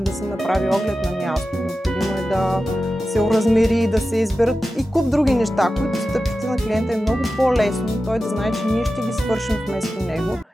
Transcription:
0.06 C#2 F3 B3 C#4 G#4, kick, closed hi-hat
0.22 muted clean electric guitar stroke, closed hi-hat
0.38 F3 B3 C#4 G#4 D#5, closed hi-hat
0.55 C#2 B3, kick, closed hi-hat
0.71 A3, snare
0.87 C#2, closed hi-hat
1.04 C#3, muted clean electric guitar stroke, kick, closed hi-hat
1.20 B3, closed hi-hat
1.36 C#5, kick, closed hi-hat
1.53 F2 B3, closed hi-hat
1.69 muted clean electric guitar stroke, closed hi-hat
1.84 F2 C#4 B4, kick, closed hi-hat
2.00 C#2 F3 B3 C#4 G#4, muted clean electric guitar stroke, snare
2.17 closed hi-hat
2.33 F1 A3 A#4, open hi-hat
2.50 B3, closed hi-hat
2.66 F#1 F#3 C#4 E4 F#4 A#4, closed hi-hat
2.83 closed hi-hat
2.98 F#3 C#4 E4 A#4, muted clean electric guitar stroke, closed hi-hat
3.15 F#1 E4, closed hi-hat
3.32 A3, snare
3.47 F#1, closed hi-hat
3.64 F#2, muted clean electric guitar stroke, kick, snare, closed hi-hat
3.81 A#3, closed hi-hat
3.97 F#2 C#4, kick, closed hi-hat
4.14 closed hi-hat
4.30 F#1, muted clean electric guitar stroke, kick, closed hi-hat
4.45 E4, closed hi-hat
4.63 snare
4.79 G1, closed hi-hat
4.94 F#1 E4, open hi-hat
5.11 G1, closed hi-hat
5.26 A1 G3 C#4 E4 A4, kick, closed hi-hat
5.44 muted clean electric guitar stroke, closed hi-hat
5.59 G3 C#4 E4 A4 C#5, closed hi-hat
5.76 A1 B3, kick, closed hi-hat
5.93 A3, snare
6.08 A1, closed hi-hat
6.25 A2, muted clean electric guitar stroke, kick, snare, closed hi-hat
6.42 B3, closed hi-hat
6.58 A4, kick, closed hi-hat
6.74 E2 B3, closed hi-hat
6.91 muted clean electric guitar stroke, closed hi-hat
7.07 E2 C#4 G4, kick, closed hi-hat
7.23 C#2, muted clean electric guitar stroke, snare
7.40 closed hi-hat
7.55 B1 F#3 A3 B3 D4 F#4 A4, kick, open hi-hat
7.72 B3, snare, closed hi-hat
7.88 B1 B3, closed hi-hat
8.04 closed hi-hat
8.20 F#3 B3 D4 A4 D5, muted clean electric guitar stroke, closed hi-hat
8.36 B1 A3, closed hi-hat
8.53 F#3, snare
8.68 B1, closed hi-hat
8.85 B2, muted clean electric guitar stroke, kick, closed hi-hat
9.02 A3, closed hi-hat
9.18 B1 B3 B4, kick, closed hi-hat
9.34 closed hi-hat
9.50 C#2, muted clean electric guitar stroke, kick, closed hi-hat
9.67 D4 A4, closed hi-hat
9.83 snare
10.00 B1, closed hi-hat
10.16 A1 D4 F#4, open hi-hat
10.32 B1, closed hi-hat

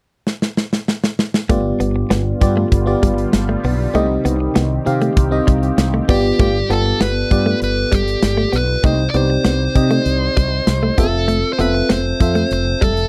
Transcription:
0.27 snare
0.42 snare
0.57 snare
0.73 snare
0.88 snare
1.04 snare
1.19 snare
1.34 snare
1.49 G1 G2 D3 G3 A3 B3 F4 G4 D5, kick, closed hi-hat
1.80 G1 B3, closed hi-hat
1.96 muted clean electric guitar stroke
2.10 G1 B3, snare, closed hi-hat
2.41 G2 B3 F4 G4 D5, muted clean electric guitar stroke, kick, closed hi-hat
2.57 A3
2.72 G1, kick, closed hi-hat
2.86 B3 F4 G4 D5
3.03 G1 G3, kick, closed hi-hat
3.18 closed hi-hat
3.33 G1, muted clean electric guitar stroke, snare, closed hi-hat
3.49 A3
3.64 B1 B3, open hi-hat
3.94 C2 C3 D#3 A3 C4 D#4 G4 D#5, closed hi-hat
4.25 C2 B3, closed hi-hat
4.40 muted clean electric guitar stroke
4.55 C2 B3, snare, closed hi-hat
4.86 C3 C4 D#4 G4 F5, muted clean electric guitar stroke, closed hi-hat
5.01 A3, closed hi-hat
5.17 C2, kick, closed hi-hat
5.31 C4 D#4 G4 D#5
5.47 C2 G3, kick, closed hi-hat
5.63 closed hi-hat
5.78 C2, muted clean electric guitar stroke, snare, closed hi-hat
5.94 A3
6.08 G1 D3 B3 F4 G4 D5, kick, open hi-hat
6.39 G1 G2 A3 B3 F4 G4 D5, kick, closed hi-hat
6.69 G1 B3 F4 G4 A4, closed hi-hat
6.86 muted clean electric guitar stroke
7.00 G1 B3 B4, snare, closed hi-hat
7.31 G2 B3 F4 G4 D5, muted clean electric guitar stroke, kick, closed hi-hat
7.46 A3
7.62 G1 B4, closed hi-hat
7.92 G1 G3 G4, kick, closed hi-hat
8.08 closed hi-hat
8.22 G1, muted clean electric guitar stroke, snare, closed hi-hat
8.37 A3
8.53 B1 B3 B4, closed hi-hat
8.83 C2 C3 A3 C4 D#4 G4 C5 D#5, kick, closed hi-hat
9.09 D5
9.14 C2 B3 C4 D#4 G4 C5 D5, closed hi-hat
9.30 muted clean electric guitar stroke
9.45 C2 B3, snare, closed hi-hat
9.75 C3 C4 D#4 G4 D#5, muted clean electric guitar stroke, kick, closed hi-hat
9.91 A3, closed hi-hat
10.06 C2, closed hi-hat
10.37 C2 G3, kick, closed hi-hat
10.67 C2, muted clean electric guitar stroke, snare, closed hi-hat
10.83 A3
10.98 F1 B3 C4 F4 A4 E5, kick, closed hi-hat
11.28 A3, closed hi-hat
11.53 C5
11.59 F1 B3 C4 F4 A4 B4 E5, closed hi-hat
11.74 muted clean electric guitar stroke
11.89 F1 B3 C5, snare, closed hi-hat
12.20 F2 C4 F4 A4 E5, muted clean electric guitar stroke, kick, closed hi-hat
12.35 A3, closed hi-hat
12.51 F1 C5, closed hi-hat
12.81 F1 G3 A4, kick, closed hi-hat
12.97 closed hi-hat

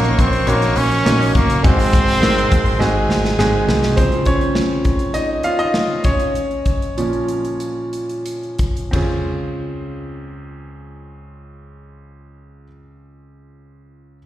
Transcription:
Already playing: A#1 A#2 A#3 C#4 D#4 F#4 A#4 C#5 C#6
0.04 hi-hat pedal
0.18 A#1 C4, kick, hi-hat pedal, open hi-hat
0.33 open hi-hat
0.46 A#1 A#3 C#4 D#4 F#4 C#5, hi-hat pedal, open hi-hat
0.62 snare, hi-hat pedal
0.76 A#1 C#4, hi-hat pedal, open hi-hat
0.92 open hi-hat
1.05 A#1 A#3 C#4 D#4 F#4 C#5, snare, hi-hat pedal, open hi-hat
1.21 hi-hat pedal, open hi-hat
1.35 F#1 A#3, kick, hi-hat pedal, open hi-hat
1.50 hi-hat pedal, open hi-hat
1.63 G#1 G#2 G#3 C4 D#4 F#4 G#4 C5 C6, kick, hi-hat pedal, open hi-hat
1.79 hi-hat pedal, open hi-hat
1.93 kick, hi-hat pedal, open hi-hat
2.08 G#1, hi-hat pedal, open hi-hat
2.20 G#1 G#3 C4 D#4 F#4 A#4, snare, hi-hat pedal, open hi-hat
2.38 hi-hat pedal
2.51 G#1, kick, hi-hat pedal, open hi-hat
2.66 open hi-hat
2.79 G#1 G#3 C4 D#4 F#4 G#4 G#5, snare
3.10 G#1, snare
3.25 snare
3.39 G#1 G#3 C4 D#4 F#4 G#4, snare
3.68 C2, snare
3.83 snare
3.96 C#3 F3 C4 C5, kick, closed hi-hat
4.12 closed hi-hat
4.25 C#4 C#5, kick, closed hi-hat
4.41 closed hi-hat
4.55 snare
4.85 kick, closed hi-hat
4.99 closed hi-hat
5.14 D#4 D#5, closed hi-hat
5.43 F4 F5, closed hi-hat
5.59 D#4 D#5, closed hi-hat
5.74 snare
6.04 C#4 C#5, kick, closed hi-hat
6.20 closed hi-hat
6.35 closed hi-hat
6.51 closed hi-hat
6.65 kick, closed hi-hat
6.82 closed hi-hat
6.97 A#2 F3 C#4, closed hi-hat
7.13 closed hi-hat
7.28 closed hi-hat
7.45 closed hi-hat
7.60 closed hi-hat
7.93 closed hi-hat
8.09 closed hi-hat
8.26 closed hi-hat
8.43 closed hi-hat
8.59 kick, closed hi-hat
8.77 closed hi-hat
8.91 C#2 C4 C#4 F4, kick, floor tom, crash
8.96 G#4

